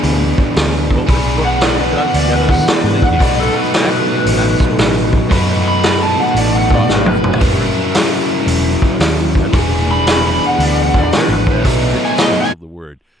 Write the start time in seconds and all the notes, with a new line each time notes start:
Already playing: E3 B3 D4 G#4 B4
0.03 D2, open hi-hat
0.38 kick
0.56 D2, snare, open hi-hat
0.91 kick
1.07 B1 E3 B3 D4 G#4 B4, kick, open hi-hat
1.45 F#5
1.61 D5, snare, open hi-hat
1.81 B4
1.97 F#5
2.14 D2 D5, open hi-hat
2.32 B4
2.49 F#5, kick
2.58 E3
2.68 D5, snare, open hi-hat
2.84 G#2 B4
3.02 F#5, kick
3.11 E2
3.19 B1 B2 F#3 A3 D#4 F#4 B4 D5, kick, open hi-hat
3.40 A4
3.57 B4
3.74 snare, open hi-hat
4.26 A1, open hi-hat
4.60 kick
4.78 A1, snare, open hi-hat
5.13 kick
5.29 F#2 B2 F#3 A3 D#4 F#4 B4, kick, open hi-hat
5.68 B5
5.83 snare, open hi-hat
6.02 A5
6.20 F#5
6.35 A1 D5, open hi-hat
6.55 F#5
6.71 D5, kick
6.79 B2
6.88 G#1 B4, snare
7.06 B4, high tom
7.23 F#1, mid tom
7.33 floor tom
7.40 F#1 F#3 C#4 E4 A#4, kick, open hi-hat
7.95 snare, open hi-hat
8.47 E1, open hi-hat
8.82 kick
9.00 D#2, snare, open hi-hat
9.35 kick
9.53 E1 E3 B3 D4 G#4, kick, open hi-hat
9.91 B5
10.07 snare, open hi-hat
10.27 B5
10.46 F#5
10.59 D2, open hi-hat
10.63 D5
10.82 F#5
10.94 kick
10.98 D5
11.03 E2
11.12 B4, snare, open hi-hat
11.29 G#1
11.34 B4
11.47 kick
11.55 A#1
11.64 B1 B2 F#3 A3 D#4, kick, open hi-hat
12.05 G#5
12.18 snare, open hi-hat
12.22 D#5
12.41 G#5